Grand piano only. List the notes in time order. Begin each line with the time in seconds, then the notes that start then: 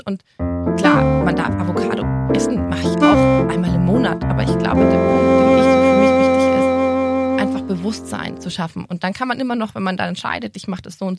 0.39 F2
0.66 F3 A3 E4
0.94 D2
1.21 F#3 A#3 C4 D4
1.48 G2
1.75 G3 A3 A#3 F4
2.02 C2
2.29 A3 A#3 C4 D4 E4
2.57 F2
2.84 F3 A3 E4
3.11 C2
3.38 F3 A3 E4
3.67 C2
3.94 F3 A3 E4
4.21 C2
4.47 F3 A3 E4
4.71 F2 F3
4.76 G3 A3
4.82 E4
5.03 G4
5.10 C5
5.19 E5
5.28 G5
5.37 C6
5.48 E6
5.60 G6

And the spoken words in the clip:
Und klar, man darf Avocado Essen mache ich auch einmal im Monat. Aber ich glaube, der Punkt, den ich so für mich wichtig ist, einfach Bewusstsein zu schaffen. Und dann kann man immer noch, wenn man dann entscheidet, ich mache das so und